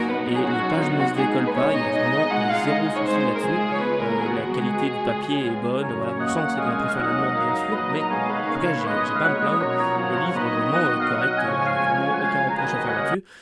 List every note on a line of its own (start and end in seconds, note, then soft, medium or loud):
0.00 0.42 D#4 medium
0.06 1.16 B1 medium
0.06 1.18 F#3 medium
0.06 0.34 B3 medium
0.06 0.44 B3 medium
0.06 2.29 D#4 medium
0.06 0.16 B4 medium
0.06 0.79 F#5 medium
0.34 0.44 G#3 medium
0.34 0.39 G#4 medium
0.43 0.70 F#3 medium
0.43 0.81 C#4 medium
0.43 0.80 F#4 medium
0.43 0.71 F#4 medium
0.71 0.81 F3 medium
0.71 0.81 F4 medium
0.80 0.99 D#3 medium
0.80 1.17 B3 medium
0.80 0.88 D#4 medium
0.80 1.17 F#4 medium
0.80 1.17 F#5 medium
0.99 1.18 F#3 medium
0.99 1.06 F#4 medium
1.17 2.26 B1 medium
1.17 1.45 G#3 medium
1.17 3.42 G#3 medium
1.17 1.89 B3 medium
1.17 1.89 D#4 medium
1.17 1.25 G#4 medium
1.17 1.89 G#5 medium
1.46 1.55 B3 medium
1.46 1.50 B4 medium
1.54 1.74 C#4 medium
1.54 1.73 C#5 medium
1.74 1.91 D#4 medium
1.74 1.92 D#5 loud
1.93 2.30 B3 medium
1.93 2.30 D#4 medium
1.93 2.29 D#4 medium
1.93 2.30 D#5 medium
1.93 2.28 G#5 medium
2.30 3.41 C2 medium
2.30 2.67 G#3 medium
2.30 3.41 D#4 medium
2.30 2.67 D#4 medium
2.30 2.49 F#4 medium
2.30 2.50 F#5 loud
2.30 2.67 G#5 medium
2.49 2.67 F4 medium
2.49 2.68 F5 medium
2.68 3.04 G#3 medium
2.68 2.76 D#4 medium
2.68 3.05 D#4 medium
2.68 2.76 D#5 medium
2.68 3.03 G#5 medium
2.96 3.05 C#4 medium
2.96 3.00 C#5 medium
3.04 3.42 G#3 medium
3.04 3.33 C4 medium
3.04 3.43 D#4 medium
3.04 3.33 C5 medium
3.04 3.42 G#5 medium
3.34 3.43 A#3 medium
3.34 3.38 A#4 medium
3.43 4.17 C#2 medium
3.43 3.97 C#3 medium
3.43 4.04 G#3 medium
3.43 3.71 G#3 medium
3.43 4.17 G#3 medium
3.43 4.04 F4 medium
3.43 4.17 F4 medium
3.43 3.71 G#4 medium
3.43 4.16 G#5 medium
3.72 3.81 C#4 medium
3.72 3.82 C#5 medium
3.81 4.00 B3 medium
3.81 4.01 B4 medium
4.01 4.20 A#3 medium
4.01 4.21 A#4 medium
4.20 4.60 D#2 medium
4.20 4.50 G#3 medium
4.20 4.60 B3 soft
4.20 4.61 B3 medium
4.20 4.59 F#4 soft
4.20 4.96 F#4 soft
4.20 4.29 G#4 medium
4.20 4.60 F#5 soft
4.50 4.60 F#3 medium
4.50 4.61 F#4 medium
4.60 5.59 C#2 soft
4.60 5.59 G#3 medium
4.60 5.40 G#3 soft
4.60 4.97 G#3 soft
4.60 5.40 F#4 soft
4.60 5.62 G#4 medium
4.60 5.39 G#5 soft
5.02 5.15 G#3 soft
5.32 5.41 C#4 soft
5.40 5.61 G#3 soft
5.40 5.61 B3 medium
5.40 5.61 F4 soft
5.40 5.61 G#5 soft
5.63 5.81 A#3 soft
5.81 6.17 F#1 soft
5.81 6.17 F#2 soft
5.81 6.17 F#3 soft
5.81 8.07 F#3 soft
5.81 6.54 C#4 soft
5.81 6.21 C#4 soft
5.81 6.93 C#4 soft
5.81 6.17 A#4 soft
5.81 5.90 A#4 soft
5.81 6.22 C#5 soft
5.81 5.99 A#5 medium
6.00 6.19 C#5 medium
6.00 6.19 C#6 medium
6.19 6.57 D#2 soft
6.19 6.59 A#3 soft
6.19 6.57 A#3 soft
6.19 6.56 A#4 soft
6.19 6.33 D#5 soft
6.19 6.55 F#5 soft
6.19 6.60 F#5 soft
6.19 6.26 D#6 medium
6.48 6.53 C#5 soft
6.48 6.58 C#6 soft
6.57 6.96 F1 soft
6.57 6.96 F2 soft
6.57 7.35 G#3 soft
6.57 6.98 G#3 soft
6.57 6.96 C#4 soft
6.57 6.96 A#4 soft
6.57 6.87 D#5 soft
6.57 6.96 F5 soft
6.57 6.97 G#5 medium
6.57 6.86 D#6 medium
6.87 6.92 F5 soft
6.87 6.92 F6 medium
6.96 7.34 D#2 soft
6.96 7.35 D#2 soft
6.96 7.35 F#3 soft
6.96 7.34 D#4 soft
6.96 9.25 D#4 soft
6.96 7.70 D#5 soft
6.96 8.08 D#5 soft
6.96 7.34 F#5 medium
6.96 7.06 F#5 medium
6.96 7.02 F#6 medium
7.15 7.25 D#5 medium
7.15 7.21 D#6 medium
7.34 7.72 F#1 soft
7.34 7.72 F#2 soft
7.34 8.12 F#3 soft
7.34 7.53 F#3 soft
7.34 8.09 D#4 soft
7.34 7.75 A#4 medium
7.34 7.72 F5 medium
7.34 7.72 A#5 medium
7.54 8.09 F#3 soft
7.72 8.10 A#1 medium
7.72 8.10 A#2 soft
7.72 7.94 B4 medium
7.72 8.46 D#5 soft
7.72 8.11 D#5 soft
7.72 7.92 B5 medium
7.91 8.13 A#4 medium
7.91 8.10 A#5 medium
8.10 8.48 B1 medium
8.10 8.48 B2 medium
8.10 9.22 D#3 medium
8.10 8.48 G#3 soft
8.10 8.50 B3 soft
8.10 8.47 D#4 soft
8.10 8.32 G#4 medium
8.10 8.88 C#5 soft
8.10 8.84 F5 medium
8.10 8.29 G#5 medium
8.29 8.51 B4 medium
8.29 8.48 B5 medium
8.48 8.85 C#2 medium
8.48 8.85 C#3 medium
8.48 8.86 A#3 soft
8.48 8.87 A#3 soft
8.48 9.22 C#4 soft
8.48 8.86 A#4 soft
8.48 8.77 C#5 medium
8.48 8.54 C#6 medium
8.77 8.88 B4 medium
8.77 8.86 B5 medium
8.85 9.23 B1 medium
8.85 9.23 B2 medium
8.85 9.61 G#3 medium
8.85 9.23 G#3 medium
8.85 9.24 B4 soft
8.85 9.63 B4 medium
8.85 9.23 D#5 medium
8.85 9.17 D#5 medium
8.85 9.14 D#6 medium
9.15 9.23 F5 medium
9.15 9.19 F6 medium
9.23 9.60 A#1 medium
9.23 9.61 A#2 medium
9.23 9.61 F#3 medium
9.23 11.47 F#3 medium
9.23 9.60 C#4 soft
9.23 10.33 C#4 medium
9.23 9.97 C#5 medium
9.23 9.60 C#5 medium
9.23 9.32 F#5 medium
9.23 9.29 F#6 medium
9.42 9.51 D#5 medium
9.42 9.61 D#6 medium
9.61 9.97 B1 medium
9.61 9.98 B2 medium
9.61 9.79 F#3 medium
9.61 10.00 F#3 medium
9.61 9.98 D#4 soft
9.61 10.19 A#4 medium
9.61 9.97 C#5 medium
9.61 9.81 D#5 medium
9.61 10.17 A#5 medium
9.80 9.98 F3 medium
9.80 9.98 C#5 medium
9.98 10.35 G#1 medium
9.98 10.35 G#2 medium
9.98 10.35 F3 medium
9.98 10.36 F#3 medium
9.98 10.36 C#4 medium
9.98 10.35 A#4 medium
9.98 10.38 C#5 medium
9.98 10.35 F#5 medium
10.16 10.36 C#5 medium
10.16 10.35 C#6 medium
10.35 11.42 B1 medium
10.35 11.43 B2 medium
10.35 10.71 D#3 soft
10.35 11.43 B3 soft
10.35 11.47 D#4 medium
10.35 11.43 F#4 medium
10.35 10.54 B4 medium
10.35 11.44 D#5 medium
10.35 11.43 D#5 medium
10.35 11.30 D#5 medium
10.35 10.41 B5 medium
10.54 10.73 D#5 medium
10.54 10.60 D#6 medium
10.72 11.09 D#3 medium
10.72 11.03 F#5 medium
10.72 11.00 F#6 medium
11.01 11.09 F5 medium
11.01 11.10 F6 medium
11.10 11.48 F#3 medium
11.10 11.39 F#5 medium
11.10 11.37 F#6 medium
11.37 11.46 G#5 medium
11.37 11.41 G#6 medium
11.46 12.59 C#2 medium
11.46 12.58 C#3 medium
11.46 12.31 F3 medium
11.46 12.41 F3 medium
11.46 12.55 G#3 soft
11.46 12.41 C#4 medium
11.46 12.55 F4 medium
11.46 12.54 C#5 medium
11.46 12.30 C#5 medium
11.46 11.55 C#5 medium
11.46 12.21 G#5 medium
11.46 11.65 C#6 medium
11.65 11.74 F5 medium
11.65 11.71 F6 medium
11.83 12.11 G#5 medium
11.83 11.90 G#6 medium
12.12 12.16 F#5 medium
12.12 12.21 F#6 medium
12.21 12.58 F5 medium
12.21 12.51 G#5 medium
12.21 12.49 G#6 medium
12.48 12.58 A#5 medium
12.48 12.57 A#5 medium
12.57 12.95 D#2 medium
12.57 12.95 D#3 medium
12.57 12.97 D#3 medium
12.57 12.93 F#3 medium
12.57 13.15 F#3 soft
12.57 12.94 B3 medium
12.57 13.15 F#4 medium
12.57 12.93 B4 medium
12.57 12.98 B4 soft
12.57 12.95 D#5 medium
12.57 12.86 G#5 medium
12.57 12.64 G#6 medium
12.86 12.91 F#5 medium
12.86 12.95 F#6 medium
12.95 13.15 C#2 medium
12.95 13.15 C#3 medium
12.95 13.15 F#3 soft
12.95 13.15 F#3 medium
12.95 13.15 A#3 medium
12.95 13.15 A#4 soft
12.95 13.15 D#5 medium
12.95 13.15 F#5 medium
12.95 13.15 D#6 medium